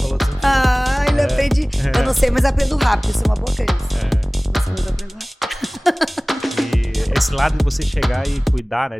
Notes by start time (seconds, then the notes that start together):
0.10 F#1, closed hi-hat
0.21 kick, clap, closed hi-hat
0.32 F#1, closed hi-hat
0.42 F#1, open hi-hat
0.53 F#1, closed hi-hat
0.64 kick, closed hi-hat
0.75 F#1, closed hi-hat
0.86 F#1, open hi-hat
0.97 F#1, closed hi-hat
1.08 kick, clap, closed hi-hat
1.19 F#2, closed hi-hat
1.29 E1, open hi-hat
1.40 E1, closed hi-hat
1.51 kick, closed hi-hat
1.62 G1, closed hi-hat
1.73 G1, open hi-hat
1.84 G1, closed hi-hat
1.95 kick, clap, closed hi-hat
2.05 F#1, closed hi-hat
2.16 F#1, open hi-hat
2.27 F#1, closed hi-hat
2.38 kick, closed hi-hat
2.49 F#1, closed hi-hat
2.60 F#1, open hi-hat
2.71 F#1, closed hi-hat
2.82 kick, clap, closed hi-hat
2.92 A1, closed hi-hat
3.03 A1, open hi-hat
3.14 A1, closed hi-hat
3.25 kick, closed hi-hat
3.36 F#1, closed hi-hat
3.47 F#1, open hi-hat
3.58 F#1, closed hi-hat
3.69 kick, clap, closed hi-hat
3.79 F#1, closed hi-hat
3.90 F#1, open hi-hat
4.01 F#1, closed hi-hat
4.12 kick, closed hi-hat
4.23 F#1, closed hi-hat
4.34 F#1, open hi-hat
4.45 F#1, closed hi-hat
4.55 kick, clap, closed hi-hat
4.66 F#2, closed hi-hat
4.77 E1, open hi-hat
4.88 E1, closed hi-hat
4.99 closed hi-hat
5.10 closed hi-hat
5.21 open hi-hat
5.32 closed hi-hat
5.42 clap, closed hi-hat
5.53 closed hi-hat
5.64 open hi-hat
5.75 closed hi-hat
5.86 closed hi-hat
5.97 closed hi-hat
6.08 open hi-hat
6.18 closed hi-hat
6.29 snare, clap, closed hi-hat
6.40 snare, closed hi-hat
6.51 open hi-hat
6.58 snare, closed hi-hat
6.73 kick, closed hi-hat
6.84 F#1, closed hi-hat
6.95 F#1, open hi-hat
7.05 F#1, closed hi-hat
7.16 kick, clap, closed hi-hat
7.27 F#1, closed hi-hat
7.38 F#1, open hi-hat
7.49 F#1, closed hi-hat
7.60 kick, closed hi-hat
7.71 F#1, closed hi-hat
7.82 F#1, open hi-hat
7.92 F#1, closed hi-hat
8.03 kick, clap, closed hi-hat
8.14 F#2, closed hi-hat
8.25 E1, open hi-hat
8.36 E1, closed hi-hat
8.47 kick, closed hi-hat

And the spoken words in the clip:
Falou desafio. Ah, ele é, aprende. É. Eu não sei, mas aprendo rápido. Isso é uma boa crença. É. Não sei, mas aprendo rápido. e esse lado de você chegar e cuidar, né?